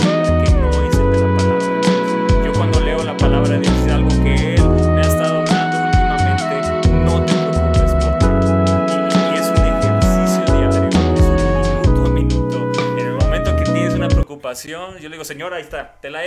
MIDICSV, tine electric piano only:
0, 0, Header, 1, 2, 480
1, 0, Start_track
1, 0, Key_signature, 4, "major"
1, 0, Tempo, 909091
1, 493, Time_signature, 4, 2, 24, 8
1, 7513, End_track
2, 0, Start_track
2, 0, Title_t, "Tine electric piano"
2, 0, Program_c, 0, 4
2, 0, Control_c, 0, 64, 127
2, 0, Note_on_c, 0, 52, 73
2, 0, Note_on_c, 0, 59, 68
2, 0, Note_on_c, 0, 63, 71
2, 0, Note_on_c, 0, 66, 59
2, 0, Note_on_c, 0, 68, 76
2, 323, Note_off_c, 0, 52, 0
2, 325, Note_off_c, 0, 59, 0
2, 326, Note_off_c, 0, 63, 0
2, 328, Note_off_c, 0, 66, 0
2, 330, Note_off_c, 0, 68, 0
2, 489, Note_on_c, 0, 54, 85
2, 493, Note_on_c, 0, 61, 71
2, 495, Note_on_c, 0, 64, 71
2, 496, Note_on_c, 0, 68, 76
2, 500, Control_c, 0, 64, 0
2, 500, Note_on_c, 0, 69, 72
2, 503, Note_on_c, 0, 71, 89
2, 605, Control_c, 0, 64, 127
2, 1221, Note_off_c, 0, 54, 0
2, 1222, Note_off_c, 0, 61, 0
2, 1223, Note_off_c, 0, 64, 0
2, 1224, Note_off_c, 0, 68, 0
2, 1226, Note_off_c, 0, 69, 0
2, 1228, Note_off_c, 0, 71, 0
2, 1693, Note_on_c, 0, 54, 83
2, 1695, Note_on_c, 0, 61, 75
2, 1698, Note_on_c, 0, 64, 81
2, 1701, Note_on_c, 0, 68, 78
2, 1704, Note_on_c, 0, 69, 76
2, 1706, Note_on_c, 0, 71, 97
2, 1930, Note_off_c, 0, 54, 0
2, 1932, Note_on_c, 0, 47, 82
2, 1934, Note_off_c, 0, 61, 0
2, 1935, Note_off_c, 0, 64, 0
2, 1936, Note_on_c, 0, 54, 70
2, 1937, Note_off_c, 0, 68, 0
2, 1939, Note_off_c, 0, 69, 0
2, 1939, Control_c, 0, 64, 0
2, 1939, Note_on_c, 0, 60, 81
2, 1940, Note_off_c, 0, 71, 0
2, 1943, Note_on_c, 0, 63, 73
2, 1946, Note_on_c, 0, 69, 93
2, 2033, Control_c, 0, 64, 127
2, 2323, Note_off_c, 0, 47, 0
2, 2325, Note_off_c, 0, 54, 0
2, 2327, Note_off_c, 0, 60, 0
2, 2329, Note_off_c, 0, 63, 0
2, 2330, Note_off_c, 0, 69, 0
2, 2414, Note_on_c, 0, 52, 89
2, 2417, Note_on_c, 0, 59, 75
2, 2420, Note_on_c, 0, 63, 75
2, 2421, Control_c, 0, 64, 0
2, 2424, Note_on_c, 0, 66, 76
2, 2426, Note_on_c, 0, 68, 91
2, 2515, Control_c, 0, 64, 127
2, 3143, Note_off_c, 0, 52, 0
2, 3144, Note_off_c, 0, 59, 0
2, 3146, Note_off_c, 0, 63, 0
2, 3148, Note_off_c, 0, 66, 0
2, 3149, Note_off_c, 0, 68, 0
2, 3612, Note_on_c, 0, 52, 75
2, 3616, Note_on_c, 0, 59, 71
2, 3620, Note_on_c, 0, 51, 62
2, 3623, Note_on_c, 0, 66, 62
2, 3625, Note_on_c, 0, 70, 55
2, 3656, Note_off_c, 0, 70, 0
2, 3661, Note_on_c, 0, 71, 80
2, 4164, Note_off_c, 0, 52, 0
2, 4166, Note_off_c, 0, 59, 0
2, 4168, Note_off_c, 0, 51, 0
2, 4169, Note_off_c, 0, 66, 0
2, 4188, Note_off_c, 0, 71, 0
2, 4334, Note_on_c, 0, 54, 90
2, 4337, Note_on_c, 0, 61, 88
2, 4339, Control_c, 0, 64, 0
2, 4339, Note_on_c, 0, 64, 96
2, 4343, Note_on_c, 0, 68, 90
2, 4345, Note_on_c, 0, 69, 94
2, 4348, Note_on_c, 0, 71, 103
2, 4436, Control_c, 0, 64, 127
2, 5063, Note_off_c, 0, 54, 0
2, 5065, Note_off_c, 0, 61, 0
2, 5065, Note_off_c, 0, 64, 0
2, 5068, Note_off_c, 0, 68, 0
2, 5069, Note_off_c, 0, 69, 0
2, 5070, Note_off_c, 0, 71, 0
2, 5531, Note_on_c, 0, 54, 83
2, 5534, Note_on_c, 0, 61, 74
2, 5536, Note_on_c, 0, 64, 83
2, 5540, Note_on_c, 0, 68, 76
2, 5541, Note_on_c, 0, 69, 74
2, 5544, Note_on_c, 0, 71, 94
2, 5772, Note_off_c, 0, 54, 0
2, 5772, Note_on_c, 0, 52, 87
2, 5773, Note_off_c, 0, 61, 0
2, 5775, Note_off_c, 0, 64, 0
2, 5775, Note_on_c, 0, 59, 67
2, 5776, Note_off_c, 0, 68, 0
2, 5777, Note_off_c, 0, 69, 0
2, 5778, Note_off_c, 0, 71, 0
2, 5778, Note_on_c, 0, 63, 76
2, 5778, Note_on_c, 0, 78, 63
2, 5780, Control_c, 0, 64, 0
2, 5783, Note_on_c, 0, 66, 82
2, 5785, Note_on_c, 0, 68, 81
2, 5861, Control_c, 0, 64, 127
2, 6074, Note_off_c, 0, 78, 0
2, 6101, Note_on_c, 0, 80, 70
2, 6163, Note_off_c, 0, 52, 0
2, 6165, Note_off_c, 0, 59, 0
2, 6166, Note_off_c, 0, 63, 0
2, 6169, Note_off_c, 0, 66, 0
2, 6170, Note_off_c, 0, 68, 0
2, 6246, Note_off_c, 0, 80, 0
2, 6255, Note_on_c, 0, 47, 66
2, 6257, Note_on_c, 0, 54, 58
2, 6260, Control_c, 0, 64, 0
2, 6260, Note_on_c, 0, 57, 62
2, 6263, Note_on_c, 0, 61, 67
2, 6266, Note_on_c, 0, 63, 67
2, 6268, Note_on_c, 0, 68, 78
2, 6360, Control_c, 0, 64, 127
2, 6984, Note_off_c, 0, 47, 0
2, 6985, Note_off_c, 0, 54, 0
2, 6986, Note_off_c, 0, 57, 0
2, 6988, Note_off_c, 0, 61, 0
2, 6989, Note_off_c, 0, 63, 0
2, 6990, Note_off_c, 0, 68, 0
2, 7212, Note_on_c, 0, 47, 57
2, 7214, Note_on_c, 0, 54, 52
2, 7216, Note_on_c, 0, 57, 51
2, 7220, Note_on_c, 0, 61, 50
2, 7222, Note_on_c, 0, 63, 56
2, 7226, Note_on_c, 0, 71, 62
2, 7513, Note_off_c, 0, 47, 0
2, 7513, Note_off_c, 0, 54, 0
2, 7513, Note_off_c, 0, 57, 0
2, 7513, Note_off_c, 0, 61, 0
2, 7513, Note_off_c, 0, 63, 0
2, 7513, Note_off_c, 0, 71, 0
2, 7513, End_track
0, 0, End_of_file